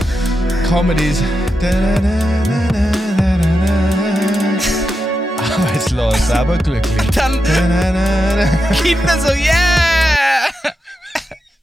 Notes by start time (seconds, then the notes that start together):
Already playing: F#3 B3 E4
0.01 E1 C#5, kick, closed hi-hat
0.26 closed hi-hat
0.50 closed hi-hat
0.99 snare, closed hi-hat
1.48 E1, kick, closed hi-hat
1.72 E1, closed hi-hat
1.96 D2 A3 D4 F#4 C#5, kick, closed hi-hat
2.21 closed hi-hat
2.45 D3, closed hi-hat
2.57 D2
2.70 D2, kick
2.94 snare, closed hi-hat
3.19 D2, kick
3.43 closed hi-hat
3.67 closed hi-hat
3.92 closed hi-hat
4.16 closed hi-hat
4.22 closed hi-hat
4.28 closed hi-hat
4.34 closed hi-hat
4.40 closed hi-hat
4.89 snare, closed hi-hat
5.38 closed hi-hat
5.62 closed hi-hat
5.68 closed hi-hat
5.75 closed hi-hat
5.81 closed hi-hat
5.87 A1 C#4 E4, kick, closed hi-hat
6.11 closed hi-hat
6.35 closed hi-hat
6.60 A1, kick
6.84 snare, closed hi-hat
7.09 A1, kick
7.33 closed hi-hat
7.58 closed hi-hat
7.82 A1, kick, closed hi-hat
8.06 closed hi-hat
8.30 closed hi-hat
8.79 snare, closed hi-hat
9.28 A1, kick, closed hi-hat
9.52 A1, closed hi-hat
9.77 B1 D4 F#4 B4, kick, closed hi-hat
10.01 closed hi-hat